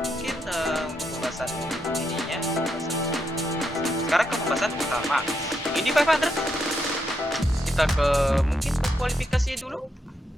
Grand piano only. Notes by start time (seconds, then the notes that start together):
0.65 B3 E4 G4 E5
1.84 B3 E4 G4 E5
2.56 B3 E4 G4 E5
3.75 B3 E4 G4 E5
4.46 B3 E4 G4 E5
5.65 B3 E4 G4 E5
6.37 B3 E4 G4 E5
7.19 B3 E4 G4 E5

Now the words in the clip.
mungkin eh, untuk pembahasan ininya pembahasan sebelum pembahasan. Sekarang ke pembahasan utama. Indy 500 kita ke mungkin ke kualifikasi dulu